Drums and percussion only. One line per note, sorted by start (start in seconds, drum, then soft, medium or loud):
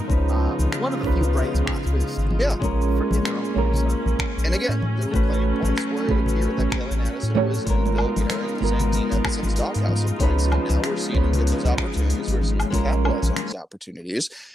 0.10 kick loud
0.10 cabasa medium
0.29 cabasa soft
0.59 high conga medium
0.59 cabasa medium
0.72 finger snap medium
0.72 cabasa medium
0.92 cabasa soft
1.03 kick loud
1.03 low conga medium
1.21 low conga medium
1.21 cabasa medium
1.37 cabasa medium
1.54 high conga medium
1.54 cabasa soft
1.67 finger snap medium
1.67 kick loud
1.87 cabasa medium
2.00 cabasa medium
2.19 cabasa soft
2.31 high conga medium
2.50 cabasa medium
2.62 kick loud
2.62 cabasa medium
2.81 cabasa soft
3.11 high conga loud
3.11 cabasa medium
3.25 finger snap medium
3.25 cabasa medium
3.45 cabasa soft
3.57 low conga medium
3.74 low conga loud
3.74 cabasa medium
3.90 cabasa medium
4.06 high conga medium
4.06 cabasa soft
4.19 finger snap medium
4.19 kick loud
4.39 cabasa medium
4.53 cabasa medium
4.71 cabasa soft
4.82 high conga medium
5.02 cabasa medium
5.14 kick loud
5.14 cabasa medium
5.34 cabasa soft
5.63 high conga loud
5.63 cabasa medium
5.78 finger snap medium
5.78 cabasa medium
5.97 cabasa soft
6.09 kick loud
6.09 low conga medium
6.26 low conga medium
6.26 cabasa medium
6.42 cabasa medium
6.58 high conga medium
6.58 low conga medium
6.58 cabasa soft
6.72 finger snap medium
6.72 kick loud
6.91 cabasa medium
7.05 cabasa medium
7.23 cabasa soft
7.35 high conga medium
7.54 cabasa medium
7.67 kick loud
7.67 open hi-hat medium
7.67 cabasa medium
7.85 muted conga soft
7.85 cabasa soft
7.98 low woodblock medium
8.16 open hi-hat soft
8.16 high conga medium
8.16 cabasa medium
8.30 finger snap medium
8.30 open hi-hat medium
8.30 muted conga medium
8.30 cabasa medium
8.48 cabasa soft
8.61 low conga medium
8.79 open hi-hat soft
8.79 low conga medium
8.79 cabasa medium
8.93 open hi-hat medium
8.93 muted conga soft
8.93 cabasa soft
9.12 open hi-hat soft
9.12 high conga medium
9.12 cabasa soft
9.25 finger snap medium
9.25 kick loud
9.25 low woodblock medium
9.43 muted conga medium
9.43 cabasa medium
9.56 open hi-hat medium
9.56 cabasa medium
9.74 open hi-hat soft
9.74 cabasa soft
9.89 high conga medium
10.06 muted conga soft
10.06 cabasa medium
10.20 kick loud
10.20 open hi-hat medium
10.20 cabasa soft
10.39 open hi-hat soft
10.39 cabasa soft
10.52 muted conga medium
10.52 low woodblock medium
10.69 open hi-hat soft
10.69 high conga medium
10.69 cabasa medium
10.84 finger snap medium
10.84 open hi-hat medium
10.84 cabasa medium
11.01 open hi-hat soft
11.01 cabasa soft
11.15 kick medium
11.15 muted conga soft
11.15 low conga medium
11.33 open hi-hat soft
11.33 low conga medium
11.33 cabasa medium
11.47 open hi-hat medium
11.47 cabasa soft
11.65 open hi-hat soft
11.65 muted conga medium
11.65 high conga medium
11.65 cabasa soft
11.78 finger snap medium
11.78 kick medium
11.97 cabasa medium
12.10 open hi-hat medium
12.10 cabasa medium
12.28 open hi-hat soft
12.28 muted conga soft
12.28 cabasa soft
12.41 high conga medium
12.60 open hi-hat soft
12.60 cabasa medium
12.60 low woodblock medium
12.72 kick loud
12.72 open hi-hat medium
12.72 muted conga medium
12.72 cabasa soft
12.92 cabasa soft
13.05 low woodblock medium
13.23 open hi-hat soft
13.23 high conga medium
13.23 cabasa medium
13.36 finger snap medium
13.36 open hi-hat medium
13.36 muted conga soft
13.36 cabasa soft